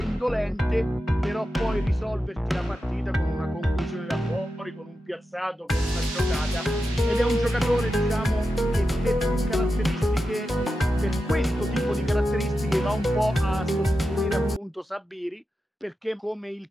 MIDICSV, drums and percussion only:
0, 0, Header, 1, 2, 480
1, 0, Start_track
1, 0, Key_signature, 5, "minor"
1, 0, Tempo, 638298
1, 448, Time_signature, 4, 2, 24, 8
1, 10952, End_track
2, 0, Start_track
2, 0, Title_t, "Drums"
2, 448, Note_on_c, 9, 36, 107
2, 523, Note_off_c, 9, 36, 0
2, 816, Note_on_c, 9, 36, 87
2, 891, Note_off_c, 9, 36, 0
2, 926, Note_on_c, 9, 37, 54
2, 926, Note_on_c, 9, 38, 55
2, 1002, Note_off_c, 9, 37, 0
2, 1002, Note_off_c, 9, 38, 0
2, 1166, Note_on_c, 9, 38, 103
2, 1241, Note_off_c, 9, 38, 0
2, 1407, Note_on_c, 9, 36, 91
2, 1482, Note_off_c, 9, 36, 0
2, 1885, Note_on_c, 9, 37, 88
2, 1885, Note_on_c, 9, 38, 105
2, 1960, Note_off_c, 9, 37, 0
2, 1960, Note_off_c, 9, 38, 0
2, 2367, Note_on_c, 9, 36, 108
2, 2443, Note_off_c, 9, 36, 0
2, 2736, Note_on_c, 9, 36, 85
2, 2811, Note_off_c, 9, 36, 0
2, 2846, Note_on_c, 9, 37, 54
2, 2846, Note_on_c, 9, 38, 57
2, 2922, Note_off_c, 9, 37, 0
2, 2922, Note_off_c, 9, 38, 0
2, 3087, Note_on_c, 9, 38, 105
2, 3162, Note_off_c, 9, 38, 0
2, 4287, Note_on_c, 9, 42, 67
2, 4287, Note_on_c, 9, 49, 91
2, 4288, Note_on_c, 9, 36, 111
2, 4288, Note_on_c, 9, 82, 81
2, 4362, Note_off_c, 9, 42, 0
2, 4362, Note_off_c, 9, 49, 0
2, 4363, Note_off_c, 9, 36, 0
2, 4363, Note_off_c, 9, 82, 0
2, 4415, Note_on_c, 9, 82, 42
2, 4491, Note_off_c, 9, 82, 0
2, 4530, Note_on_c, 9, 42, 63
2, 4530, Note_on_c, 9, 82, 59
2, 4605, Note_off_c, 9, 42, 0
2, 4605, Note_off_c, 9, 82, 0
2, 4656, Note_on_c, 9, 36, 87
2, 4656, Note_on_c, 9, 82, 69
2, 4731, Note_off_c, 9, 36, 0
2, 4731, Note_off_c, 9, 82, 0
2, 4767, Note_on_c, 9, 37, 55
2, 4767, Note_on_c, 9, 38, 55
2, 4767, Note_on_c, 9, 42, 64
2, 4767, Note_on_c, 9, 82, 67
2, 4842, Note_off_c, 9, 42, 0
2, 4843, Note_off_c, 9, 37, 0
2, 4843, Note_off_c, 9, 38, 0
2, 4843, Note_off_c, 9, 82, 0
2, 4896, Note_on_c, 9, 82, 47
2, 4971, Note_off_c, 9, 82, 0
2, 5006, Note_on_c, 9, 42, 53
2, 5007, Note_on_c, 9, 38, 104
2, 5009, Note_on_c, 9, 82, 64
2, 5082, Note_off_c, 9, 38, 0
2, 5082, Note_off_c, 9, 42, 0
2, 5085, Note_off_c, 9, 82, 0
2, 5135, Note_on_c, 9, 82, 65
2, 5210, Note_off_c, 9, 82, 0
2, 5246, Note_on_c, 9, 42, 80
2, 5247, Note_on_c, 9, 36, 93
2, 5248, Note_on_c, 9, 82, 66
2, 5321, Note_off_c, 9, 42, 0
2, 5323, Note_off_c, 9, 36, 0
2, 5324, Note_off_c, 9, 82, 0
2, 5375, Note_on_c, 9, 82, 50
2, 5450, Note_off_c, 9, 82, 0
2, 5488, Note_on_c, 9, 82, 56
2, 5489, Note_on_c, 9, 42, 60
2, 5563, Note_off_c, 9, 82, 0
2, 5564, Note_off_c, 9, 42, 0
2, 5614, Note_on_c, 9, 82, 74
2, 5690, Note_off_c, 9, 82, 0
2, 5727, Note_on_c, 9, 37, 85
2, 5727, Note_on_c, 9, 38, 108
2, 5727, Note_on_c, 9, 42, 79
2, 5728, Note_on_c, 9, 82, 77
2, 5802, Note_off_c, 9, 37, 0
2, 5802, Note_off_c, 9, 38, 0
2, 5803, Note_off_c, 9, 42, 0
2, 5803, Note_off_c, 9, 82, 0
2, 5854, Note_on_c, 9, 82, 48
2, 5929, Note_off_c, 9, 82, 0
2, 5967, Note_on_c, 9, 42, 59
2, 5967, Note_on_c, 9, 82, 54
2, 6042, Note_off_c, 9, 42, 0
2, 6042, Note_off_c, 9, 82, 0
2, 6096, Note_on_c, 9, 82, 71
2, 6171, Note_off_c, 9, 82, 0
2, 6207, Note_on_c, 9, 42, 65
2, 6207, Note_on_c, 9, 82, 81
2, 6208, Note_on_c, 9, 36, 110
2, 6283, Note_off_c, 9, 36, 0
2, 6283, Note_off_c, 9, 42, 0
2, 6283, Note_off_c, 9, 82, 0
2, 6334, Note_on_c, 9, 82, 46
2, 6409, Note_off_c, 9, 82, 0
2, 6447, Note_on_c, 9, 82, 58
2, 6450, Note_on_c, 9, 42, 59
2, 6522, Note_off_c, 9, 82, 0
2, 6525, Note_off_c, 9, 42, 0
2, 6574, Note_on_c, 9, 82, 69
2, 6577, Note_on_c, 9, 36, 91
2, 6649, Note_off_c, 9, 82, 0
2, 6652, Note_off_c, 9, 36, 0
2, 6685, Note_on_c, 9, 82, 69
2, 6688, Note_on_c, 9, 37, 55
2, 6688, Note_on_c, 9, 38, 56
2, 6688, Note_on_c, 9, 42, 61
2, 6760, Note_off_c, 9, 82, 0
2, 6763, Note_off_c, 9, 37, 0
2, 6763, Note_off_c, 9, 38, 0
2, 6763, Note_off_c, 9, 42, 0
2, 6815, Note_on_c, 9, 82, 46
2, 6890, Note_off_c, 9, 82, 0
2, 6928, Note_on_c, 9, 82, 65
2, 6929, Note_on_c, 9, 42, 54
2, 7003, Note_off_c, 9, 82, 0
2, 7004, Note_off_c, 9, 42, 0
2, 7052, Note_on_c, 9, 82, 65
2, 7127, Note_off_c, 9, 82, 0
2, 7167, Note_on_c, 9, 82, 66
2, 7168, Note_on_c, 9, 42, 76
2, 7242, Note_off_c, 9, 82, 0
2, 7243, Note_off_c, 9, 42, 0
2, 7292, Note_on_c, 9, 82, 50
2, 7367, Note_off_c, 9, 82, 0
2, 7408, Note_on_c, 9, 42, 58
2, 7408, Note_on_c, 9, 82, 56
2, 7410, Note_on_c, 9, 38, 115
2, 7483, Note_off_c, 9, 82, 0
2, 7484, Note_off_c, 9, 42, 0
2, 7485, Note_off_c, 9, 38, 0
2, 7534, Note_on_c, 9, 36, 91
2, 7535, Note_on_c, 9, 82, 73
2, 7609, Note_off_c, 9, 36, 0
2, 7611, Note_off_c, 9, 82, 0
2, 7646, Note_on_c, 9, 37, 86
2, 7646, Note_on_c, 9, 38, 62
2, 7647, Note_on_c, 9, 42, 77
2, 7648, Note_on_c, 9, 82, 73
2, 7721, Note_off_c, 9, 37, 0
2, 7721, Note_off_c, 9, 38, 0
2, 7722, Note_off_c, 9, 42, 0
2, 7723, Note_off_c, 9, 82, 0
2, 7776, Note_on_c, 9, 82, 49
2, 7852, Note_off_c, 9, 82, 0
2, 7886, Note_on_c, 9, 42, 58
2, 7888, Note_on_c, 9, 82, 53
2, 7961, Note_off_c, 9, 42, 0
2, 7963, Note_off_c, 9, 82, 0
2, 8019, Note_on_c, 9, 65, 73
2, 8019, Note_on_c, 9, 82, 69
2, 8094, Note_off_c, 9, 65, 0
2, 8094, Note_off_c, 9, 82, 0
2, 8126, Note_on_c, 9, 42, 64
2, 8128, Note_on_c, 9, 36, 110
2, 8131, Note_on_c, 9, 82, 77
2, 8202, Note_off_c, 9, 42, 0
2, 8203, Note_off_c, 9, 36, 0
2, 8206, Note_off_c, 9, 82, 0
2, 8259, Note_on_c, 9, 82, 44
2, 8334, Note_off_c, 9, 82, 0
2, 8368, Note_on_c, 9, 42, 61
2, 8371, Note_on_c, 9, 82, 57
2, 8443, Note_off_c, 9, 42, 0
2, 8446, Note_off_c, 9, 82, 0
2, 8496, Note_on_c, 9, 36, 91
2, 8498, Note_on_c, 9, 82, 69
2, 8571, Note_off_c, 9, 36, 0
2, 8573, Note_off_c, 9, 82, 0
2, 8604, Note_on_c, 9, 42, 66
2, 8605, Note_on_c, 9, 37, 55
2, 8605, Note_on_c, 9, 38, 59
2, 8609, Note_on_c, 9, 82, 69
2, 8679, Note_off_c, 9, 42, 0
2, 8680, Note_off_c, 9, 37, 0
2, 8680, Note_off_c, 9, 38, 0
2, 8685, Note_off_c, 9, 82, 0
2, 8739, Note_on_c, 9, 82, 49
2, 8814, Note_off_c, 9, 82, 0
2, 8846, Note_on_c, 9, 38, 105
2, 8846, Note_on_c, 9, 42, 54
2, 8852, Note_on_c, 9, 82, 68
2, 8921, Note_off_c, 9, 38, 0
2, 8921, Note_off_c, 9, 42, 0
2, 8928, Note_off_c, 9, 82, 0
2, 8979, Note_on_c, 9, 82, 64
2, 9054, Note_off_c, 9, 82, 0
2, 9087, Note_on_c, 9, 36, 96
2, 9087, Note_on_c, 9, 42, 77
2, 9092, Note_on_c, 9, 82, 68
2, 9162, Note_off_c, 9, 36, 0
2, 9162, Note_off_c, 9, 42, 0
2, 9167, Note_off_c, 9, 82, 0
2, 9217, Note_on_c, 9, 82, 49
2, 9293, Note_off_c, 9, 82, 0
2, 9328, Note_on_c, 9, 42, 57
2, 9331, Note_on_c, 9, 82, 56
2, 9403, Note_off_c, 9, 42, 0
2, 9407, Note_off_c, 9, 82, 0
2, 9458, Note_on_c, 9, 82, 75
2, 9534, Note_off_c, 9, 82, 0
2, 9567, Note_on_c, 9, 37, 93
2, 9567, Note_on_c, 9, 38, 112
2, 9567, Note_on_c, 9, 42, 79
2, 9570, Note_on_c, 9, 82, 77
2, 9642, Note_off_c, 9, 37, 0
2, 9642, Note_off_c, 9, 38, 0
2, 9643, Note_off_c, 9, 42, 0
2, 9646, Note_off_c, 9, 82, 0
2, 9699, Note_on_c, 9, 82, 52
2, 9774, Note_off_c, 9, 82, 0
2, 9808, Note_on_c, 9, 42, 59
2, 9811, Note_on_c, 9, 82, 53
2, 9883, Note_off_c, 9, 42, 0
2, 9886, Note_off_c, 9, 82, 0
2, 9938, Note_on_c, 9, 82, 69
2, 10014, Note_off_c, 9, 82, 0
2, 10047, Note_on_c, 9, 42, 64
2, 10048, Note_on_c, 9, 36, 110
2, 10050, Note_on_c, 9, 82, 77
2, 10123, Note_off_c, 9, 36, 0
2, 10123, Note_off_c, 9, 42, 0
2, 10125, Note_off_c, 9, 82, 0
2, 10177, Note_on_c, 9, 82, 45
2, 10253, Note_off_c, 9, 82, 0
2, 10289, Note_on_c, 9, 42, 63
2, 10291, Note_on_c, 9, 82, 58
2, 10364, Note_off_c, 9, 42, 0
2, 10366, Note_off_c, 9, 82, 0
2, 10416, Note_on_c, 9, 36, 91
2, 10417, Note_on_c, 9, 82, 70
2, 10491, Note_off_c, 9, 36, 0
2, 10492, Note_off_c, 9, 82, 0
2, 10526, Note_on_c, 9, 42, 63
2, 10527, Note_on_c, 9, 37, 56
2, 10527, Note_on_c, 9, 38, 55
2, 10528, Note_on_c, 9, 82, 68
2, 10601, Note_off_c, 9, 42, 0
2, 10602, Note_off_c, 9, 37, 0
2, 10602, Note_off_c, 9, 38, 0
2, 10603, Note_off_c, 9, 82, 0
2, 10657, Note_on_c, 9, 82, 48
2, 10732, Note_off_c, 9, 82, 0
2, 10769, Note_on_c, 9, 42, 55
2, 10770, Note_on_c, 9, 82, 65
2, 10844, Note_off_c, 9, 42, 0
2, 10845, Note_off_c, 9, 82, 0
2, 10897, Note_on_c, 9, 82, 67
2, 10952, Note_off_c, 9, 82, 0
2, 10952, End_track
0, 0, End_of_file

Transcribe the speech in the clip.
indolente, però poi risolverti la partita con una conclusione da fuori, con un piazzato, con una giocata ed è un giocatore, diciamo, che per caratteristiche, per questo tipo di caratteristiche va un po' a sostituire appunto Sabiri, perché come il